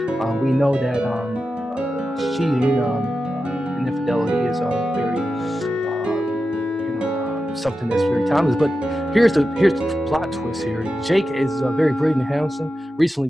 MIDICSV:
0, 0, Header, 1, 3, 480
1, 0, Start_track
1, 0, Key_signature, 3, "major"
1, 0, Tempo, 842697
1, 38, Time_signature, 3, 2, 24, 8
1, 2437, Tempo, 884956
1, 3397, Tempo, 975610
1, 3877, Tempo, 900901
1, 4837, Tempo, 983607
1, 5317, Tempo, 1050788
1, 5797, Tempo, 1125704
1, 6708, End_track
2, 0, Start_track
2, 0, Title_t, "Nylon-string guitar"
2, 0, Program_c, 0, 24
2, 43, Note_on_c, 0, 49, 60
2, 45, Note_on_c, 0, 73, 83
2, 48, Note_on_c, 0, 69, 60
2, 172, Note_on_c, 0, 52, 39
2, 296, Note_on_c, 0, 57, 45
2, 365, Note_off_c, 0, 52, 0
2, 391, Note_off_c, 0, 69, 0
2, 397, Note_off_c, 0, 73, 0
2, 414, Note_off_c, 0, 49, 0
2, 416, Note_on_c, 0, 52, 49
2, 416, Note_on_c, 0, 76, 80
2, 426, Note_on_c, 0, 73, 62
2, 486, Note_off_c, 0, 57, 0
2, 530, Note_off_c, 0, 73, 0
2, 533, Note_off_c, 0, 76, 0
2, 536, Note_on_c, 0, 74, 85
2, 542, Note_on_c, 0, 64, 55
2, 542, Note_on_c, 0, 71, 57
2, 605, Note_off_c, 0, 52, 0
2, 661, Note_on_c, 0, 57, 45
2, 725, Note_off_c, 0, 64, 0
2, 772, Note_on_c, 0, 64, 49
2, 843, Note_off_c, 0, 57, 0
2, 893, Note_on_c, 0, 57, 46
2, 958, Note_off_c, 0, 64, 0
2, 986, Note_off_c, 0, 71, 0
2, 987, Note_off_c, 0, 74, 0
2, 1007, Note_on_c, 0, 73, 82
2, 1009, Note_on_c, 0, 52, 47
2, 1014, Note_on_c, 0, 69, 62
2, 1078, Note_off_c, 0, 57, 0
2, 1130, Note_on_c, 0, 57, 49
2, 1197, Note_off_c, 0, 52, 0
2, 1229, Note_off_c, 0, 69, 0
2, 1234, Note_off_c, 0, 73, 0
2, 1243, Note_on_c, 0, 71, 82
2, 1246, Note_on_c, 0, 52, 51
2, 1249, Note_on_c, 0, 68, 59
2, 1318, Note_off_c, 0, 57, 0
2, 1357, Note_off_c, 0, 68, 0
2, 1362, Note_off_c, 0, 71, 0
2, 1370, Note_on_c, 0, 69, 79
2, 1372, Note_on_c, 0, 57, 43
2, 1378, Note_on_c, 0, 66, 56
2, 1436, Note_off_c, 0, 52, 0
2, 1482, Note_off_c, 0, 66, 0
2, 1486, Note_off_c, 0, 69, 0
2, 1487, Note_off_c, 0, 57, 0
2, 1490, Note_on_c, 0, 68, 92
2, 1495, Note_on_c, 0, 50, 61
2, 1499, Note_on_c, 0, 62, 69
2, 1615, Note_on_c, 0, 54, 41
2, 1730, Note_on_c, 0, 59, 52
2, 1795, Note_off_c, 0, 54, 0
2, 1850, Note_on_c, 0, 54, 50
2, 1912, Note_off_c, 0, 59, 0
2, 1938, Note_off_c, 0, 62, 0
2, 1939, Note_off_c, 0, 68, 0
2, 1965, Note_on_c, 0, 66, 74
2, 1971, Note_on_c, 0, 62, 51
2, 1972, Note_on_c, 0, 59, 52
2, 2032, Note_off_c, 0, 54, 0
2, 2084, Note_on_c, 0, 54, 49
2, 2153, Note_off_c, 0, 59, 0
2, 2201, Note_on_c, 0, 59, 46
2, 2272, Note_off_c, 0, 54, 0
2, 2322, Note_on_c, 0, 54, 52
2, 2393, Note_off_c, 0, 59, 0
2, 2422, Note_off_c, 0, 50, 0
2, 2424, Note_off_c, 0, 62, 0
2, 2425, Note_off_c, 0, 66, 0
2, 2433, Note_on_c, 0, 71, 84
2, 2440, Note_on_c, 0, 52, 72
2, 2441, Note_off_c, 0, 54, 0
2, 2443, Note_on_c, 0, 68, 71
2, 2555, Note_on_c, 0, 56, 50
2, 2660, Note_off_c, 0, 68, 0
2, 2662, Note_off_c, 0, 71, 0
2, 2670, Note_on_c, 0, 73, 82
2, 2674, Note_on_c, 0, 59, 50
2, 2678, Note_on_c, 0, 69, 64
2, 2746, Note_off_c, 0, 56, 0
2, 2787, Note_off_c, 0, 69, 0
2, 2792, Note_off_c, 0, 73, 0
2, 2796, Note_on_c, 0, 71, 79
2, 2799, Note_on_c, 0, 56, 57
2, 2803, Note_on_c, 0, 68, 60
2, 2867, Note_off_c, 0, 59, 0
2, 2902, Note_off_c, 0, 52, 0
2, 2911, Note_off_c, 0, 68, 0
2, 2912, Note_off_c, 0, 71, 0
2, 2915, Note_off_c, 0, 56, 0
2, 2915, Note_on_c, 0, 69, 88
2, 2917, Note_on_c, 0, 45, 74
2, 2921, Note_on_c, 0, 64, 68
2, 3042, Note_on_c, 0, 52, 44
2, 3157, Note_on_c, 0, 57, 53
2, 3232, Note_off_c, 0, 52, 0
2, 3279, Note_on_c, 0, 61, 55
2, 3350, Note_off_c, 0, 57, 0
2, 3379, Note_off_c, 0, 64, 0
2, 3379, Note_off_c, 0, 69, 0
2, 3394, Note_on_c, 0, 68, 80
2, 3400, Note_on_c, 0, 57, 54
2, 3402, Note_on_c, 0, 64, 68
2, 3467, Note_off_c, 0, 61, 0
2, 3509, Note_on_c, 0, 61, 53
2, 3586, Note_off_c, 0, 57, 0
2, 3633, Note_on_c, 0, 57, 54
2, 3707, Note_off_c, 0, 61, 0
2, 3762, Note_on_c, 0, 61, 53
2, 3830, Note_off_c, 0, 57, 0
2, 3857, Note_off_c, 0, 68, 0
2, 3860, Note_off_c, 0, 64, 0
2, 3870, Note_on_c, 0, 73, 91
2, 3872, Note_on_c, 0, 57, 58
2, 3874, Note_on_c, 0, 69, 72
2, 3956, Note_off_c, 0, 61, 0
2, 4002, Note_off_c, 0, 45, 0
2, 4004, Note_on_c, 0, 52, 52
2, 4072, Note_off_c, 0, 57, 0
2, 4121, Note_on_c, 0, 57, 46
2, 4193, Note_off_c, 0, 52, 0
2, 4215, Note_off_c, 0, 69, 0
2, 4220, Note_off_c, 0, 73, 0
2, 4233, Note_on_c, 0, 52, 52
2, 4233, Note_on_c, 0, 69, 86
2, 4238, Note_on_c, 0, 66, 56
2, 4308, Note_off_c, 0, 57, 0
2, 4346, Note_off_c, 0, 66, 0
2, 4348, Note_on_c, 0, 71, 98
2, 4352, Note_off_c, 0, 52, 0
2, 4352, Note_off_c, 0, 69, 0
2, 4352, Note_on_c, 0, 42, 69
2, 4354, Note_on_c, 0, 66, 73
2, 4475, Note_on_c, 0, 54, 43
2, 4592, Note_on_c, 0, 57, 50
2, 4665, Note_off_c, 0, 54, 0
2, 4690, Note_off_c, 0, 66, 0
2, 4695, Note_off_c, 0, 71, 0
2, 4712, Note_on_c, 0, 62, 54
2, 4712, Note_on_c, 0, 69, 67
2, 4717, Note_on_c, 0, 66, 48
2, 4788, Note_off_c, 0, 57, 0
2, 4823, Note_off_c, 0, 42, 0
2, 4830, Note_off_c, 0, 69, 0
2, 4832, Note_off_c, 0, 66, 0
2, 4832, Note_on_c, 0, 73, 87
2, 4836, Note_on_c, 0, 40, 62
2, 4838, Note_off_c, 0, 62, 0
2, 4839, Note_on_c, 0, 69, 64
2, 4959, Note_on_c, 0, 52, 47
2, 5076, Note_on_c, 0, 57, 49
2, 5149, Note_off_c, 0, 52, 0
2, 5177, Note_off_c, 0, 69, 0
2, 5179, Note_off_c, 0, 73, 0
2, 5195, Note_on_c, 0, 71, 77
2, 5199, Note_on_c, 0, 61, 52
2, 5204, Note_on_c, 0, 68, 52
2, 5269, Note_off_c, 0, 57, 0
2, 5303, Note_off_c, 0, 40, 0
2, 5312, Note_off_c, 0, 71, 0
2, 5313, Note_off_c, 0, 68, 0
2, 5314, Note_on_c, 0, 73, 96
2, 5319, Note_off_c, 0, 61, 0
2, 5319, Note_on_c, 0, 40, 65
2, 5322, Note_on_c, 0, 68, 62
2, 5433, Note_on_c, 0, 47, 44
2, 5549, Note_on_c, 0, 56, 46
2, 5624, Note_off_c, 0, 47, 0
2, 5656, Note_off_c, 0, 68, 0
2, 5657, Note_off_c, 0, 73, 0
2, 5673, Note_on_c, 0, 71, 64
2, 5675, Note_on_c, 0, 62, 47
2, 5678, Note_on_c, 0, 68, 46
2, 5746, Note_off_c, 0, 56, 0
2, 5776, Note_on_c, 0, 45, 52
2, 5784, Note_off_c, 0, 40, 0
2, 5784, Note_on_c, 0, 57, 43
2, 5789, Note_off_c, 0, 62, 0
2, 5791, Note_on_c, 0, 61, 44
2, 5792, Note_off_c, 0, 68, 0
2, 5792, Note_off_c, 0, 71, 0
2, 5794, Note_on_c, 0, 69, 73
2, 5801, Note_on_c, 0, 64, 59
2, 6708, Note_off_c, 0, 45, 0
2, 6708, Note_off_c, 0, 57, 0
2, 6708, Note_off_c, 0, 61, 0
2, 6708, Note_off_c, 0, 64, 0
2, 6708, Note_off_c, 0, 69, 0
2, 6708, End_track
3, 0, Start_track
3, 0, Title_t, "Clarinet"
3, 0, Program_c, 1, 71
3, 44, Note_on_c, 1, 64, 66
3, 383, Note_off_c, 1, 64, 0
3, 527, Note_on_c, 1, 57, 53
3, 749, Note_off_c, 1, 57, 0
3, 768, Note_on_c, 1, 59, 53
3, 1008, Note_on_c, 1, 61, 66
3, 1017, Note_off_c, 1, 59, 0
3, 1485, Note_on_c, 1, 59, 67
3, 1494, Note_off_c, 1, 61, 0
3, 1956, Note_on_c, 1, 61, 60
3, 1964, Note_off_c, 1, 59, 0
3, 2200, Note_on_c, 1, 62, 58
3, 2209, Note_off_c, 1, 61, 0
3, 2438, Note_on_c, 1, 59, 66
3, 2446, Note_off_c, 1, 62, 0
3, 2920, Note_on_c, 1, 61, 72
3, 2928, Note_off_c, 1, 59, 0
3, 3155, Note_off_c, 1, 61, 0
3, 3159, Note_on_c, 1, 66, 67
3, 3403, Note_on_c, 1, 64, 61
3, 3410, Note_off_c, 1, 66, 0
3, 3879, Note_on_c, 1, 61, 64
3, 3887, Note_off_c, 1, 64, 0
3, 4212, Note_off_c, 1, 61, 0
3, 4356, Note_on_c, 1, 62, 69
3, 4839, Note_on_c, 1, 61, 64
3, 4846, Note_off_c, 1, 62, 0
3, 5319, Note_on_c, 1, 64, 61
3, 5326, Note_off_c, 1, 61, 0
3, 5793, Note_off_c, 1, 64, 0
3, 5795, Note_on_c, 1, 61, 67
3, 6708, Note_off_c, 1, 61, 0
3, 6708, End_track
0, 0, End_of_file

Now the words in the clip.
uh, we know that um, uh, cheating um, uh, and infidelity is um, very you know um, something that's very timeless. But here's the here's the plot twist here. Jake is uh, very brilliant and handsome. Recently